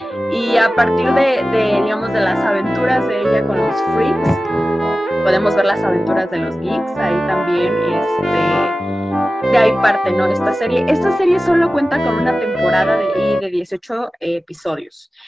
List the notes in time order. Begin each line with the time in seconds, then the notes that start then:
0.03 D5
0.10 G2 B4 C5
0.15 G4
0.40 G4 B4
0.45 G3 C4 E4
0.72 F4 A4
0.77 F2
1.04 E4 G4
1.08 A3 C4 F4
1.36 C2 C4 F4
1.67 A3 B3 C4 D4
1.72 F4
1.96 C4
2.01 C2 E4
2.28 G3 D4 F4
2.32 C4 E4
2.61 B1 C4 E4
2.92 G3 C4 E4 G4 B4
3.24 C#2 A4 C#5
3.53 A3 C#4 E4 F4 A4
3.69 E4 G4
3.87 E2
4.16 A3 C#4 F4 A4
4.21 E4
4.44 E4 G#4
4.50 E2
4.78 G#3 B3 E4 G#4
5.07 E2 G#4 C5
5.39 G#3 G#4 B4
5.44 B3 E4
5.70 A1 E4 A4
6.05 A3 C4 E4
6.34 E2 C4 E4
6.65 A3 C4 E4
6.95 D2 A3 D4
7.28 A3 D4 F4
7.57 A1 F4 B4
7.89 A3 D4 F4 A4
8.18 G1 D4
8.22 F4
8.50 B3 D4 G4
8.80 G2
9.11 B3 D4 E4 G4
9.42 C2 G4 C5
9.74 C4 E4 G4
10.05 G2 C5
10.38 C4 E4 G4 B4
10.67 F2
10.71 A4
11.00 A3 C4 F4 G4
11.30 C2 F4
11.62 A3 C4 D4 F4
11.92 E2 E4
12.22 G3 B3 E4 B4
12.54 D2 E5
12.83 G3 B3 E4 D5
13.13 C#2 C#5